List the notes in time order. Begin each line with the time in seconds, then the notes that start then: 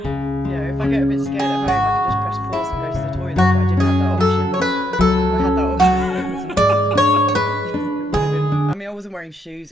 0.04 C#2 C#3
0.45 G#3
0.84 C#4
1.26 C#3
1.39 G#4
1.66 G#1 G#3 F#4
2.08 G#1 C#4
2.52 G#3 E4
2.72 C3
2.94 G#2 C#3
3.14 F#2
3.36 F#2 F#3 F#4
3.77 C#4 G#4
4.18 F#3 A4
4.54 C#5
4.59 C#4 B4
4.93 B4
4.99 C#2 F#3 A4
5.39 C#4
5.80 F#3 F#4
6.18 C#4
6.56 G#2 G#3 D5
6.95 D4 C#5
7.28 C#5
7.35 G#3 B4
7.74 D4
8.13 D3 G#3 G#4
8.52 D4